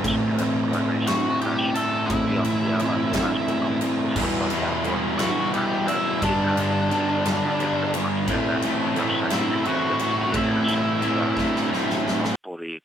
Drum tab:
CC |------------|------------|x-----------|------------|
RD |x-x-x-x-x-x-|x-x-x-x-x-x-|--x-x-x-x-x-|x-x-x-x-x-x-|
SD |------o-----|------o-----|------o-----|------o-----|
BD |o-----------|o-----o-----|o-----------|o-----------|

CC |------------|------------|
RD |x-x-x-x-x-x-|x-x-x-------|
SD |------o-----|------oooooo|
BD |o-----------|o-----o-----|